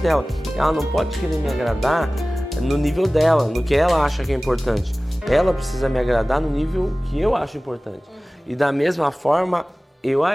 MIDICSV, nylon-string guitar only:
0, 0, Header, 1, 2, 480
1, 0, Start_track
1, 0, Key_signature, -4, "minor"
1, 0, Tempo, 689655
1, 1751, Time_signature, 4, 2, 24, 8
1, 7161, End_track
2, 0, Start_track
2, 0, Title_t, "Nylon-string guitar"
2, 0, Program_c, 0, 24
2, 0, Note_on_c, 0, 67, 101
2, 324, Note_off_c, 0, 67, 0
2, 326, Note_on_c, 0, 72, 106
2, 508, Note_off_c, 0, 72, 0
2, 516, Note_on_c, 0, 72, 75
2, 556, Note_off_c, 0, 72, 0
2, 567, Note_on_c, 0, 70, 111
2, 805, Note_off_c, 0, 70, 0
2, 807, Note_on_c, 0, 67, 109
2, 1023, Note_off_c, 0, 67, 0
2, 1047, Note_on_c, 0, 69, 98
2, 1285, Note_off_c, 0, 69, 0
2, 1288, Note_on_c, 0, 67, 99
2, 1471, Note_off_c, 0, 67, 0
2, 1479, Note_on_c, 0, 67, 65
2, 1517, Note_off_c, 0, 67, 0
2, 1526, Note_on_c, 0, 65, 91
2, 3171, Note_off_c, 0, 65, 0
2, 7161, End_track
0, 0, End_of_file